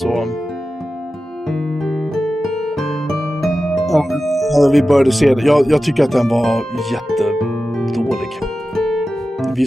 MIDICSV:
0, 0, Header, 1, 3, 480
1, 0, Start_track
1, 0, Tempo, 660066
1, 1060, Time_signature, 3, 2, 24, 8
1, 6945, End_track
2, 0, Start_track
2, 0, Title_t, "Steel-string acoustic guitar"
2, 0, Program_c, 0, 25
2, 0, Note_on_c, 0, 41, 59
2, 0, Note_on_c, 0, 65, 75
2, 0, Note_on_c, 0, 69, 74
2, 91, Note_off_c, 0, 41, 0
2, 104, Note_off_c, 0, 65, 0
2, 112, Note_on_c, 0, 65, 60
2, 350, Note_off_c, 0, 69, 0
2, 356, Note_on_c, 0, 60, 37
2, 818, Note_off_c, 0, 65, 0
2, 827, Note_on_c, 0, 65, 40
2, 1063, Note_off_c, 0, 65, 0
2, 1065, Note_on_c, 0, 51, 61
2, 1067, Note_off_c, 0, 60, 0
2, 1312, Note_on_c, 0, 67, 39
2, 1532, Note_off_c, 0, 51, 0
2, 1544, Note_off_c, 0, 67, 0
2, 1552, Note_on_c, 0, 69, 64
2, 1777, Note_on_c, 0, 70, 67
2, 2013, Note_on_c, 0, 50, 50
2, 2016, Note_off_c, 0, 70, 0
2, 2023, Note_on_c, 0, 72, 80
2, 2248, Note_off_c, 0, 72, 0
2, 2249, Note_on_c, 0, 51, 47
2, 2251, Note_on_c, 0, 74, 83
2, 2254, Note_off_c, 0, 50, 0
2, 2263, Note_off_c, 0, 69, 0
2, 2489, Note_on_c, 0, 41, 56
2, 2493, Note_off_c, 0, 51, 0
2, 2493, Note_off_c, 0, 74, 0
2, 2496, Note_on_c, 0, 75, 88
2, 2736, Note_off_c, 0, 75, 0
2, 2744, Note_on_c, 0, 72, 78
2, 2965, Note_off_c, 0, 41, 0
2, 2979, Note_off_c, 0, 72, 0
2, 2982, Note_on_c, 0, 75, 68
2, 3211, Note_on_c, 0, 69, 35
2, 3462, Note_on_c, 0, 43, 52
2, 3691, Note_off_c, 0, 43, 0
2, 3694, Note_on_c, 0, 45, 47
2, 3909, Note_off_c, 0, 69, 0
2, 3937, Note_on_c, 0, 46, 59
2, 3938, Note_off_c, 0, 45, 0
2, 3944, Note_off_c, 0, 75, 0
2, 4186, Note_on_c, 0, 65, 37
2, 4425, Note_off_c, 0, 65, 0
2, 4427, Note_off_c, 0, 46, 0
2, 4449, Note_on_c, 0, 74, 78
2, 4677, Note_off_c, 0, 74, 0
2, 4681, Note_on_c, 0, 72, 75
2, 4927, Note_on_c, 0, 70, 76
2, 5155, Note_off_c, 0, 70, 0
2, 5158, Note_on_c, 0, 69, 57
2, 5386, Note_on_c, 0, 46, 64
2, 5391, Note_off_c, 0, 69, 0
2, 5394, Note_off_c, 0, 72, 0
2, 5628, Note_on_c, 0, 67, 40
2, 5854, Note_off_c, 0, 46, 0
2, 5899, Note_on_c, 0, 72, 85
2, 6118, Note_off_c, 0, 72, 0
2, 6121, Note_on_c, 0, 70, 79
2, 6345, Note_off_c, 0, 67, 0
2, 6363, Note_on_c, 0, 69, 78
2, 6590, Note_off_c, 0, 69, 0
2, 6593, Note_on_c, 0, 67, 61
2, 6824, Note_on_c, 0, 48, 62
2, 6828, Note_off_c, 0, 67, 0
2, 6831, Note_off_c, 0, 70, 0
2, 6945, Note_off_c, 0, 48, 0
2, 6945, End_track
3, 0, Start_track
3, 0, Title_t, "Muted steel-string acoustic guitar strokes"
3, 99, Note_on_c, 9, 29, 57
3, 172, Note_off_c, 9, 29, 0
3, 585, Note_on_c, 9, 29, 57
3, 658, Note_off_c, 9, 29, 0
3, 1537, Note_on_c, 9, 29, 54
3, 1610, Note_off_c, 9, 29, 0
3, 2974, Note_on_c, 9, 29, 55
3, 3046, Note_off_c, 9, 29, 0
3, 4427, Note_on_c, 9, 29, 56
3, 4499, Note_off_c, 9, 29, 0
3, 4905, Note_on_c, 9, 29, 55
3, 4977, Note_off_c, 9, 29, 0
3, 5862, Note_on_c, 9, 29, 59
3, 5935, Note_off_c, 9, 29, 0
3, 6346, Note_on_c, 9, 29, 55
3, 6419, Note_off_c, 9, 29, 0
3, 6945, End_track
0, 0, End_of_file